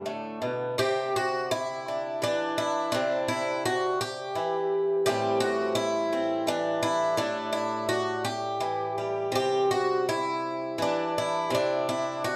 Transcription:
twelve-string acoustic guitar
Already playing: D3 A3 D4
0.06 A2
0.42 B2
0.78 C3 G4
1.16 F#4
1.51 E4
1.88 D4
2.22 E3 D4
2.58 E4
2.92 C3 D4
3.28 E4
3.65 F#4
4.01 G4
4.35 E3
5.06 A2 E3 G3 C4 G4
5.40 F#4
5.75 E4
6.13 C4
6.47 E3 D4
6.83 E4
7.17 A2 D4
7.53 E4
7.89 F#4
8.25 G4
8.60 E3
8.98 G3
9.32 C3 G4
9.71 F#4
10.09 E4
10.78 E3
10.82 D4
11.18 E4
11.50 C3
11.55 D4
11.89 E4
12.24 F#4

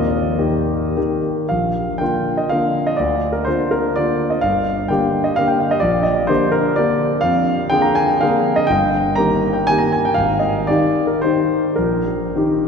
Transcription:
grand piano
Already playing: D#2 A#4 D#5
0.39 D#3 A#3 G4
0.97 D#3 A#3 G4
1.49 A#1 F5
1.98 D3 A#3 F4 G5
2.37 D#5
2.49 D3 A#3 F4 F5
2.87 D#5
2.97 D2 D5
3.32 A#4
3.45 D3 A#3 F4 C5
3.71 A#4
3.96 D3 A#3 F4 D5
4.30 D#5
4.41 G1 F5
4.88 D3 A#3 G4 G5
5.24 D#5
5.36 D3 A#3 G4 F5
5.48 G5
5.60 F5
5.71 D#5
5.80 A#1 D5
6.03 D#5
6.15 D5
6.27 D3 A#3 G4 C5
6.52 A#4
6.76 D3 A#3 G4 D5
7.21 F2 F5
7.70 D3 A#3 G#4 G5
7.82 A#5
7.95 G#5
8.07 G5
8.21 D3 A#3 G#4 F5
8.56 D#5
8.67 G1 G5
9.16 D#3 A#3 G4 A#5
9.53 G5
9.67 D#3 A#3 G4 G#5
9.78 A#5
9.92 G#5
10.05 G5
10.14 G#1 F5
10.39 D#5
10.67 D#3 D#4 G4 D5
11.07 A#4
11.22 D#3 D#4 G4 C5
11.76 A#1 A#4
12.36 D#3 D#4 G4

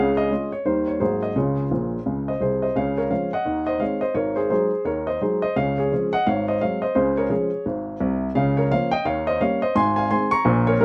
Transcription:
grand piano
Already playing: C#2 C#3 G#4 C#5 F5
0.17 D#5
0.31 G#3 C#4 F4
0.52 C#5
0.65 D#2 D#3 G3 A#3 D#4 C5
0.88 C#5
1.00 G#1 G#2 F#3 A#3 D#4 F#4 G#4 C5
1.23 D#5
1.36 C#2 C#3 F4 G#4 C#5
1.71 A#1 A#2
2.06 C#2 C#3
2.28 C5 D#5
2.41 C2 C3 G#4 C5
2.62 C5 D#5
2.76 C#2 C#3 C#5 F5
2.98 A#4 C#5
3.10 F3 G#3 C#4 C#5 F5
3.33 D#5 F#5
3.45 D#2 D#3
3.67 C5 D#5
3.79 D#3 G#3 C4 C#5 F5
4.01 C5 D#5
4.14 G#1 G#2 A#4 C#5
4.36 G#4 C5
4.50 F#3 G#3 D#4 G#4 C5
4.85 D#2 D#3 A#4 C#5
5.07 C5 D#5
5.21 F#3 G#3 D#4 G#4 C5
5.42 C5 D#5
5.56 C#2 C#3 C#5 F5
5.78 G#4 C#5
5.92 F3 G#3 C#4
6.13 D#5 F#5
6.27 G#1 G#2 C#5 F5
6.48 C5 D#5
6.61 F#3 G#3 C4 C#5 F5
6.82 C5 D#5
6.95 C#2 C#3 G#4 C5
7.17 A#4 C#5
7.30 F3 G#3 C#4 G#4 C#5
7.66 G#1 G#2
8.00 C2 C3
8.35 C#2 C#3 C#5 F5
8.57 A#4 C#5
8.71 F3 A#3 C#4 C#5 F5
8.91 D#5 G5
9.05 D#2 D#3 C#5 F5
9.27 C5 D#5
9.40 G3 A#3 C#4 C#5 F5
9.62 C5 D#5
9.75 G#1 G#2 G#5 C6
9.96 F5 G#5
10.10 D#3 G#3 C4 G#5 C6
10.31 A#5 C#6
10.45 A#1 A#2
10.67 A#4 C#5
10.80 D#3 G3 D#4 A#4

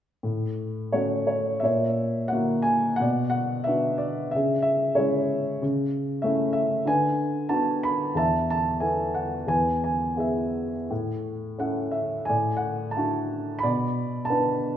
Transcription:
upright piano
0.23 A2
0.92 A3 C#4 F#4 C#5
1.27 C#5
1.60 A#2 E5
1.64 C#5
2.28 F#5
2.32 A#3 E4 F#4
2.62 G#5
2.96 B2 F#5
3.02 D5
3.30 F#5
3.64 B3 D4 F#4 E5
3.98 D5
4.31 C#3 E5
4.36 G#4
4.62 E5
4.95 G#3 C#4 E4 C#5
5.62 C#3
6.22 A3 C#4 E4 E5
6.53 E5
6.86 D3 B4 G#5
7.49 B3 D4 F#4 A5
7.83 B5
8.15 E2 E5 A5
8.50 A5
8.80 B3 E4 A4 G#5
9.14 F#5
9.47 E2 B4 G#5
9.84 G#5
10.16 B3 E4 G#4 E5
10.90 A2
11.59 C#4 E4 A4 F#5
11.91 E5
12.25 A2 D5 G#5
12.57 F#5
12.91 A5
12.96 D4 E4 F#4
13.59 B5
13.63 B2 D5
14.25 A5
14.30 B3 D4 B4

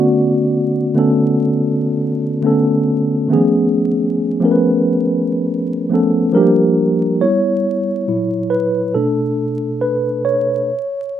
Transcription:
tine electric piano
Already playing: D3 A3 B3 C#4 F#4 D5
0.94 D3 A3 B3 C#4
0.99 A4
2.42 D3 A3 B3 C#4
2.47 A4
3.28 D#3 A3 B3 C#4
3.33 F3 G#4
4.40 F3 A3 B3 C#4
4.45 A#4
4.52 B4
5.89 F3 A3 B3 C#4
5.94 A4
6.32 F3 G3 A3 D4 A#4
6.37 G4
6.41 A#3
7.21 G3 B3 E4 C#5
8.08 A#2 F#3 E4
8.50 B4
8.94 B2 A3 D4 A4
9.81 B4
10.25 C#5

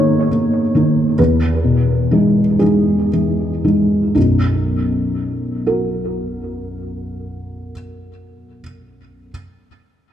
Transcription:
felt piano
Already playing: B2 D#3 A#3 D#4 G#4 C#5
0.31 A#3
0.75 D#3 A#3 D#4
1.19 E2 B4
1.64 B2
2.11 E3 G#3 D#4
2.59 E3 G#3 D#4 G#4
3.13 E3
3.64 E3 G#3 D#4
4.15 B1 F#2 D#4
5.66 F#4 A#4

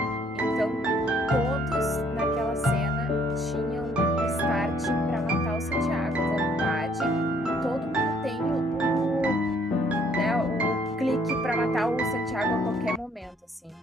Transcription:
grand piano
Already playing: A2 C6 C7
0.39 A3 C4 E4 B5 B6
0.84 A3 C4 E4 A5 A6
1.08 G5 G6
1.29 D2 F5 F6
1.72 A3 D4 E5 E6
2.19 A3 D4 D5 D6
2.64 D2 F5 F6
3.09 A3 D4
3.54 A3 D4
3.96 E2 D5 D6
4.18 E5 E6
4.39 E3 B3 D4 G#5 G#6
4.84 E3 B3 D4 G#5 G#6
5.29 E2 D6 D7
5.72 E3 B3 D4 C6 C7
6.15 E3 B3 D4 B5 B6
6.38 A5 A6
6.59 A2 G5 G6
7.00 E3 C4 E4 F5 F6
7.45 E3 C4 E4 E5 E6
7.95 A2 A5 A6
8.39 E3 C4 E4
8.80 E3 C4 E4 A5 A6
9.24 G#2 B5 B6
9.71 F3 B3 D4
9.91 G#5 G#6
10.14 F3 B3 D4 B5 B6
10.60 A2 C6 C7
11.08 E3 A3 E4
11.29 D6 D7
11.52 E3 A3 E4 C6 C7
11.99 A2 B5 B6
12.41 F#3 B3 D#4 A5 A6
12.88 F#3 B3 D#4 C#6 C#7

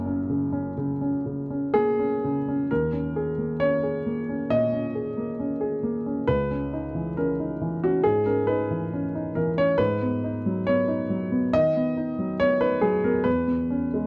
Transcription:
grand piano
Already playing: F#1 F#2 C#3 A#3 C#4 A#4
0.06 C#4
0.30 C#3
0.53 C#4
0.77 C#3
1.01 C#4
1.26 C#3
1.50 C#4
1.74 A#3 G#4
1.99 C#4
2.24 C#3
2.48 C#4
2.71 D#2 A#4
2.93 C#4
3.16 G#4
3.38 A#3
3.60 C#4 C#5
3.83 G#4
4.06 A#3
4.29 C#4
4.50 A#2 D#5
4.73 C#4
4.95 G#4
5.17 A#3
5.40 C#4
5.61 G#4
5.83 A#3
6.06 C#4
6.28 C#2 B4
6.51 C#4
6.73 D#4
6.95 E3
7.17 C#4 A#4
7.40 D#4
7.61 E3
7.84 C#4 F#4
8.04 G#2 G#4
8.26 C#4 A#4
8.47 D#4 B4
8.71 E3
8.94 C#4
9.15 D#4
9.35 E3 A#4
9.57 C#4 C#5
9.78 G#2 B4
10.02 B3
10.24 D#4
10.46 F#3
10.67 B3 C#5
10.88 D#4
11.10 F#3
11.32 B3
11.53 D#3 D#5
11.77 B3
11.97 D#4
12.19 F#3
12.40 B3 C#5
12.61 D#4 B4
12.81 F#3 G#4
13.04 B3 A#4
13.24 E2 B4
13.47 B3
13.70 C#4
13.94 G#3

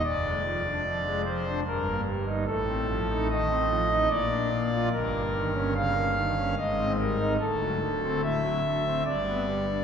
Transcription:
pipe organ
0.04 F1 F2 D5
0.25 G#3
0.44 F3
0.66 D4
0.85 F3
1.06 G#3
1.26 F3 C5
1.46 D4
1.66 G1 G2 A#4
1.87 A#3
2.06 G3
2.26 D#4
2.46 A1 A2 A4
2.68 C4
2.88 F3
3.08 D#4
3.30 D#3 D#5
3.49 C4
3.69 F3
3.90 D#4
4.09 A#1 A#2 D5
4.30 D4
4.51 A#3
4.71 F4
4.92 G1 G2 A#4
5.12 A#3
5.33 D#3
5.54 C#4
5.75 C#3 F5
5.96 A#3
6.16 D#3
6.36 C#4
6.57 G#1 G#2 D#5
6.78 C4
6.98 G3 A#4
7.19 D#4
7.40 D1 D2 A4
7.61 F#3
7.82 D3
8.03 C4
8.22 A2 E5
8.43 F#3
8.65 D3
8.85 C4
9.05 G1 G2 D5
9.26 B3
9.47 G3
9.67 D4

